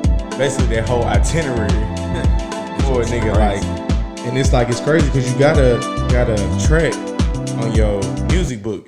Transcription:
Already playing: E5
0.03 F2 F3 G3 A3 C4 E4 A5, kick, closed hi-hat
0.19 closed hi-hat
0.32 cross-stick, open hi-hat
0.47 closed hi-hat
0.59 kick, snare, closed hi-hat
0.74 F1, closed hi-hat
0.86 G3 A3 C4 E4, open hi-hat
1.02 closed hi-hat
1.14 C2, kick, closed hi-hat
1.29 F1
1.42 open hi-hat
1.56 F2, closed hi-hat
1.69 kick, snare, closed hi-hat
1.97 open hi-hat
2.12 C2
2.23 F2 G3 A3 C4 E4, kick, closed hi-hat
2.39 open hi-hat
2.52 cross-stick, open hi-hat
2.67 closed hi-hat
2.79 kick, snare, closed hi-hat
2.94 F1, closed hi-hat
3.06 G3 A3 C4 E4, open hi-hat
3.22 cross-stick, closed hi-hat
3.34 kick, closed hi-hat
3.49 muted fingered electric bass stroke
3.62 F2, open hi-hat
3.77 muted fingered electric bass stroke, closed hi-hat
3.89 A2, kick, snare, closed hi-hat
4.17 open hi-hat
4.43 C2 G3 B3 D4 E4 B4, kick, closed hi-hat, shaker
4.59 closed hi-hat
4.72 cross-stick, open hi-hat, shaker
4.87 closed hi-hat, shaker
4.99 B4, kick, snare, closed hi-hat, shaker
5.14 C3, closed hi-hat, shaker
5.26 G3 B3 D4 E4, open hi-hat, shaker
5.42 closed hi-hat, shaker
5.54 G2 D5, kick, closed hi-hat, shaker
5.70 C3
5.82 open hi-hat, shaker
5.97 C2, closed hi-hat, shaker
6.09 C5, kick, snare, closed hi-hat, shaker
6.37 B4, open hi-hat, shaker
6.52 G2, shaker
6.64 C2 G3 B3 D4 E4, kick, closed hi-hat, shaker
6.79 open hi-hat
6.92 cross-stick, open hi-hat, shaker
7.07 closed hi-hat, shaker
7.19 kick, snare, closed hi-hat, shaker
7.35 C3, closed hi-hat, shaker
7.46 G3 B3 D4 E4, open hi-hat, shaker
7.62 closed hi-hat, shaker
7.75 C2, kick, closed hi-hat, shaker
7.90 muted fingered electric bass stroke
8.02 C3, open hi-hat, shaker
8.17 C2, closed hi-hat, shaker
8.29 kick, snare, closed hi-hat, shaker

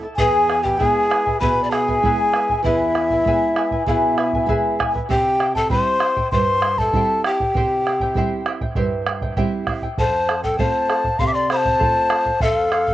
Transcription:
0.03 E4 A4 A5
0.16 E2 G#4 B4 E5 G#5, bombo low
0.20 E4 G#5
0.48 E4 B4 E5 G#5, bombo rim
0.63 E4 G4 B4 G5 G#5, bombo low
0.78 G#3 B3 E4 G#4 B4 E5 G#5, bombo low
1.09 E4 B4 E5 G#5, bombo rim
1.25 E4 B4 G#5, bombo low
1.40 B2 E4 G#4 B4 E5 G#5 B5, bombo low
1.63 D5 B5
1.70 E4 G#4 B4 E5 G#5 A5, bombo rim
1.88 E4 B4 G#5, bombo low
2.02 G#3 B3 E4 G#4 B4 E5 G#5, bombo low
2.34 E4 B4 E5 G#5, bombo rim
2.49 E4 B4 G#5, bombo low
2.63 E2 E4 G#4 B4 E5 G#5, bombo low
2.95 E4 B4 E5 G#5, bombo rim
3.10 E4 B4 G#5, bombo low
3.24 G#3 B3 E4 G#4 B4 E5 G#5, bombo low
3.56 E4 B4 E5 G#5, bombo rim
3.71 E4 B4 G#5, bombo low
3.86 B2 E4 G#4 B4 E5 F5 G#5, bombo low
3.92 E5
4.17 E4 B4 E5 G#5, bombo rim
4.33 E4 B4 G#5, bombo low
4.46 G#3 B3 E4 G#4 B4 E5, bombo low
4.50 G#5
4.79 E4 B4 E5 G#5, bombo rim, bombo low
4.94 E4 B4 G#5, bombo low
5.09 C3 E4 G4 C5 E5 G5, bombo low
5.40 E4 C5 E5 G5, bombo rim
5.55 E4 A4 C5 G5 A5, bombo low
5.70 G3 C4 E4 G4 C5 E5 G5 C6, bombo low
6.00 E4 C5 E5 G5, bombo rim
6.17 E4 C5 G5, bombo low
6.31 G2 E4 G4 C5 E5 G5 C6, bombo low
6.62 E4 C5 E5 G5, bombo rim
6.78 E4 A4 C5 G5 A5, bombo low
6.93 G3 C4 E4 G4 C5 E5 G5, bombo low
7.24 E4 G4 C5 E5 G5, bombo rim
7.40 E4 C5 G5, bombo low
7.54 C3 E4 G4 C5 E5 G5, bombo low
7.86 E4 C5 E5 G5, bombo rim
8.00 E4 C5 G5, bombo low
8.14 G3 C4 E4 G4 C5 E5 G5, bombo low
8.46 E4 C5 E5 G5, bombo rim
8.61 E4 C5 G5, bombo low
8.75 G2 E4 G4 C5 E5 G5, bombo low
9.06 E4 C5 E5 G5, bombo rim
9.21 E4 C5 G5, bombo low
9.37 G3 C4 E4 G4 C5 E5 G5, bombo low
9.67 E4 C5 E5 G5, bombo rim, bombo low
9.82 E4 C5 G5, bombo low
9.98 F2 A4 C5 F5 A5, bombo low
10.29 A4 C5 F5, bombo rim
10.43 A4 C5 F5 G5, bombo low
10.58 A3 C4 F4 A4 C5 F5 A5, bombo low
10.90 A4 C5 F5, bombo rim
11.04 C5 F5, bombo low
11.19 C3 A4 C5 F5 C6, bombo low
11.27 E5 D6
11.34 D5 C6
11.49 A4 C5 F5 B5, bombo rim
11.57 A5
11.65 C5 F5, bombo low
11.79 A3 C4 F4 A4 C5 F5, bombo low
12.09 A4 C5 F5, bombo rim
12.25 C5 F5, bombo low
12.40 F2 A4 C5 E5 F5, bombo low
12.55 F5
12.71 A4 C5 F5, bombo rim
12.87 C5 F5, bombo low

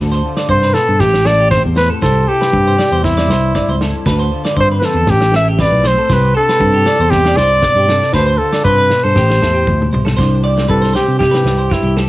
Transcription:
Already playing: D2
0.00 D3 A4
0.12 C5, snare
0.26 F4
0.37 D5, snare
0.49 G2 C3 C5, kick
0.62 B4, snare
0.74 B2 A4, snare
0.88 G2 A4
0.98 A1 A2 E4 G4, kick, snare
1.14 snare
1.25 A1 E4 A4 D5, snare
1.39 G4
1.51 C4 C5, kick, snare
1.65 E2
1.76 A3 B4 C5, snare
1.90 A4
2.02 C2 C3 G4 A4 C5, kick, snare
2.28 E4 G4 A4
2.41 B4, snare
2.53 G2 C4, kick
2.68 C5
2.79 G3 D5, snare
2.92 E2 C5
3.04 C4 E4, kick, snare
3.17 D5, snare
3.28 C2 G2 C5, snare
3.55 C4 D5, kick, snare
3.68 C#2 C5
3.81 E4 A4, snare
4.06 D2 D3 A4 B4, kick, snare
4.19 C5
4.32 F4
4.45 D5, snare
4.56 G2 C4 C5, kick
4.72 B4
4.80 F3 B4, snare
4.85 A4
4.95 E2 A4
5.07 A1 A2 D4 G4, muted clean electric guitar stroke, kick, snare
5.21 E4, snare
5.32 A1 E4 A4 E5, snare
5.48 G4
5.59 C4 B4 D5, kick, snare
5.72 B1
5.84 A3 C5, snare
5.98 A4
6.09 C2 C3 G4 B4 C5, kick, snare
6.34 D4 A4
6.49 E4 B4, snare
6.60 G2 C4, kick
6.74 G4
6.86 G3 D5, snare
6.99 E2 C5
7.11 E4 G4, kick, snare
7.25 D5, snare
7.37 C2 G2 C5 D5, snare
7.62 B2 D5, kick, snare
7.75 G2 G4
7.89 C3 A4, snare
8.02 snare
8.13 D2 D3 A4 B4 C5, kick, snare
8.27 C5
8.38 F4 A4
8.53 D5, snare
8.64 G2 C3 B4 C5, kick
8.78 B4
8.89 B2, snare
9.03 G2 A4 C5
9.15 A1 A2 G4, kick, snare
9.30 snare
9.42 E2 E4 A4, snare
9.54 G4
9.66 D2 A2, kick, high tom
9.82 mid tom
9.92 C2 B2 C5, mid tom
10.05 A4, snare
10.17 C2 C3 D4 C5, kick, snare
10.44 G4 D5
10.58 snare
10.68 C2 G3 A4 B4, kick
10.82 C5, snare
10.93 G4 C5, snare
11.08 C3
11.19 E4 G4, kick, snare
11.31 B4, snare
11.45 C2 G2, snare
11.59 C5
11.70 E4 G4, kick, snare
11.84 C2 G4
11.97 G4 A4, snare

